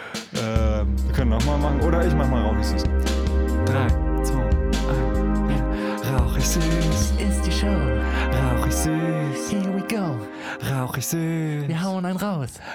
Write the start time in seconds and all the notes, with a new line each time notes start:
0.14 snare
0.35 snare
0.56 C2 A#3 C4 D#4 G4 C5, kick, closed hi-hat
0.97 closed hi-hat
1.19 C2, kick
1.40 snare, closed hi-hat
1.60 closed hi-hat
1.81 C2, closed hi-hat
2.02 closed hi-hat
2.23 closed hi-hat
2.64 closed hi-hat
2.85 C2, kick
3.06 snare, closed hi-hat
3.27 C2, kick, closed hi-hat
3.48 closed hi-hat
3.58 G2
3.68 closed hi-hat
3.89 G#1 G#3, kick, closed hi-hat
4.31 closed hi-hat
4.52 G#1, kick
4.73 snare, closed hi-hat
4.94 closed hi-hat
5.14 G#1, closed hi-hat
5.35 closed hi-hat
5.56 closed hi-hat
5.97 closed hi-hat
6.18 G#1, kick
6.39 snare
6.50 snare
6.60 snare
6.71 snare
6.81 snare
6.91 G#2, snare
7.02 C2 A#3 C4 D#4 G4 C5, kick, crash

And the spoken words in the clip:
Ähm, wir können nochmal machen. Oder ich mach mal rauchig süß. Drei, zwei, eins, vier. Rauchig süß. Ist die Show. Rauchig süß. Here we go. Rauchig süß. Wir hauen einen raus.